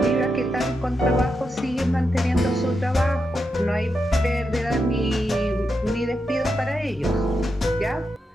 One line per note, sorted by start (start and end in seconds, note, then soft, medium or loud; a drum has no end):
0.00 0.59 A1 medium
0.00 0.57 D3 medium
0.00 0.57 G3 medium
0.00 0.57 C4 medium
0.00 0.58 E4 medium
0.00 1.15 G4 medium
0.00 0.61 D5 medium
0.00 brush sweep soft
0.00 kick soft
0.00 snare soft
0.60 1.17 C2 medium
0.60 0.69 E5 medium
0.60 kick soft
0.60 snare medium
0.60 hi-hat pedal medium
0.99 1.17 C3 medium
0.99 1.18 F3 medium
0.99 1.18 A#3 medium
0.99 1.18 D4 medium
0.99 2.13 A#4 medium
0.99 2.13 C5 medium
0.99 1.73 F#5 medium
1.18 1.76 D2 medium
1.18 mid tom soft
1.57 high tom medium
1.77 2.35 F2 medium
1.77 snare medium
1.77 hi-hat pedal soft
2.17 snare medium
2.34 2.93 G2 medium
2.34 2.71 F3 medium
2.34 2.71 A3 medium
2.34 2.72 B3 medium
2.34 2.72 E4 medium
2.34 brush sweep soft
2.34 kick medium
2.34 snare soft
2.34 crash medium
2.94 3.51 E2 medium
2.94 3.34 D5 medium
2.94 kick soft
2.94 snare medium
2.94 hi-hat pedal medium
3.35 3.53 C5 medium
3.35 snare medium
3.53 4.10 F2 medium
3.53 3.93 B4 medium
3.53 brush sweep soft
3.53 kick soft
3.53 snare soft
3.95 4.12 D5 medium
4.12 4.68 D2 medium
4.12 4.51 E5 medium
4.12 kick soft
4.12 snare medium
4.12 hi-hat pedal medium
4.52 kick medium
4.52 snare soft
4.70 5.27 C2 medium
4.70 5.06 D3 medium
4.70 5.06 G3 medium
4.70 5.06 C4 medium
4.70 5.07 E4 medium
4.70 brush sweep soft
4.70 kick soft
4.70 snare soft
5.11 snare medium
5.28 5.85 A#1 medium
5.28 5.69 D5 medium
5.28 kick soft
5.28 snare medium
5.28 hi-hat pedal medium
5.68 5.87 C5 medium
5.68 snare soft
5.86 6.43 A1 medium
5.86 6.26 A#4 medium
5.86 brush sweep soft
5.86 kick soft
5.86 snare soft
6.28 6.45 D5 medium
6.44 7.01 G#1 medium
6.44 6.70 E5 medium
6.44 kick soft
6.44 snare medium
6.44 hi-hat pedal medium
7.03 7.59 G1 medium
7.03 7.39 F3 medium
7.03 7.39 A3 medium
7.03 7.40 B3 medium
7.03 7.40 E4 medium
7.03 brush sweep soft
7.03 kick soft
7.03 snare soft
7.42 snare soft
7.61 8.16 A1 medium
7.61 8.16 B4 medium
7.61 kick soft
7.61 snare medium
7.61 hi-hat pedal medium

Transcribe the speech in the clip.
Libras que están con trabajo siguen manteniendo su trabajo, no hay pérdidas ni, ni despidos para ellos, ¿ya?